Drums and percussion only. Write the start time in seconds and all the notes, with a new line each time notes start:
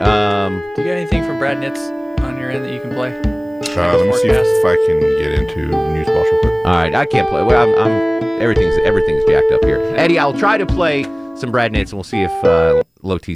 0.05 kick
1.12 kick
2.18 kick
3.24 kick
4.30 kick
5.37 kick
6.43 kick
7.50 kick
8.56 kick
9.63 kick
10.69 kick
11.76 kick